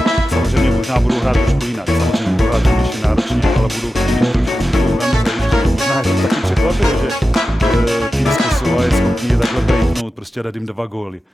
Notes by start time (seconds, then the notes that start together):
0.05 E4 E5, muted hollow-body jazz guitar stroke, snare
0.17 kick, snare, closed hi-hat
0.31 E2 A#3 E4 A4 C#5, closed hi-hat
0.43 F1, muted hollow-body jazz guitar stroke, closed hi-hat
0.56 F#1 A#3 E4 A4 C#5, kick, closed hi-hat
0.71 closed hi-hat
0.83 closed hi-hat
0.95 A#1, muted hollow-body jazz guitar stroke, kick, closed hi-hat
1.09 snare
1.22 A1, muted hollow-body jazz guitar stroke, closed hi-hat
1.33 A#3 E4 A4 C#5, kick, open hi-hat
1.47 C#2, muted hollow-body jazz guitar stroke, kick, closed hi-hat
1.60 muted hollow-body jazz guitar stroke, closed hi-hat
1.74 muted hollow-body jazz guitar stroke, closed hi-hat
1.86 E2 A#3 E4 A4 C#5, closed hi-hat
1.99 A#3 E4 A4 D#5, closed hi-hat
2.13 muted hollow-body jazz guitar stroke, snare
2.26 F#2, closed hi-hat
2.39 A#3 E4 A4 C#5, kick, closed hi-hat
2.52 A#1, muted hollow-body jazz guitar stroke, snare, closed hi-hat
2.65 B1 A3 D#4 F#4 C#5, kick, closed hi-hat
2.79 closed hi-hat
2.92 closed hi-hat
3.04 D#2, muted hollow-body jazz guitar stroke, kick, closed hi-hat
3.18 snare
3.30 B1, muted hollow-body jazz guitar stroke, closed hi-hat
3.42 A3 D#4 F#4 C#5, kick, open hi-hat
3.56 B1, muted hollow-body jazz guitar stroke, kick, closed hi-hat
3.70 muted hollow-body jazz guitar stroke, closed hi-hat
3.82 F#1, muted hollow-body jazz guitar stroke, closed hi-hat
3.95 F#1 A3 D#4 F#4 C#5, closed hi-hat
4.08 A3 D#4 F#4 D#5, closed hi-hat
4.21 B2, muted hollow-body jazz guitar stroke, snare
4.34 B1, kick, snare
4.47 A3 D#4 F#4 C#5, closed hi-hat
4.59 F1, muted hollow-body jazz guitar stroke, snare, closed hi-hat
4.73 F#1 A#3 E4 A4 C#5, kick, closed hi-hat
4.87 closed hi-hat
5.00 C#4 C#5, closed hi-hat
5.13 A#1 A3 A4, muted hollow-body jazz guitar stroke, kick, closed hi-hat
5.26 snare, clap
5.39 A1 C#4 C#5, muted hollow-body jazz guitar stroke, closed hi-hat
5.51 A#3 E4 A4 A#4 C#5, kick, open hi-hat
5.65 E2, muted hollow-body jazz guitar stroke, kick, closed hi-hat
5.78 C#4 C#5, muted hollow-body jazz guitar stroke, closed hi-hat
5.92 muted hollow-body jazz guitar stroke
6.04 F#2 A#3 E4 A4 C#5, closed hi-hat
6.17 A#3 E4 A4 D#5, closed hi-hat
6.31 muted hollow-body jazz guitar stroke, snare, clap
6.43 F#2, snare, closed hi-hat
6.56 A#3 E4 A4 C#5, kick, closed hi-hat
6.70 F1, muted hollow-body jazz guitar stroke, snare, closed hi-hat
6.82 F#1 A#3 E4 A4 A#4 C#5, kick, closed hi-hat
6.97 closed hi-hat
7.09 C#4 C#5, closed hi-hat
7.22 A#1, muted hollow-body jazz guitar stroke, kick, closed hi-hat
7.35 E4 E5, snare, clap
7.48 A1, muted hollow-body jazz guitar stroke
7.60 A#3 E4 A4 C#5 E5, kick, open hi-hat
7.74 A1, muted hollow-body jazz guitar stroke, kick, closed hi-hat
7.86 C#4 C#5, muted hollow-body jazz guitar stroke, closed hi-hat
7.99 C#2 C#4 C#5, muted hollow-body jazz guitar stroke, closed hi-hat
8.12 C#2, closed hi-hat
8.25 A#3 E4 A4 D#5 E5, closed hi-hat
8.39 E4 E5, muted hollow-body jazz guitar stroke, snare, clap
8.51 kick, snare, closed hi-hat
8.64 E2 A#3 E4 A4 C#5, closed hi-hat
8.78 F1, muted hollow-body jazz guitar stroke, snare, closed hi-hat
8.91 F#1 A#3 E4 A4 C#5, kick, closed hi-hat
9.05 closed hi-hat
9.17 closed hi-hat
9.30 A#1, muted hollow-body jazz guitar stroke, kick, closed hi-hat
9.43 snare, clap
9.56 A1, muted hollow-body jazz guitar stroke, closed hi-hat
9.68 A#3 E4 A4 C#5, kick, open hi-hat
9.82 E2, muted hollow-body jazz guitar stroke, kick, closed hi-hat
9.95 muted hollow-body jazz guitar stroke, closed hi-hat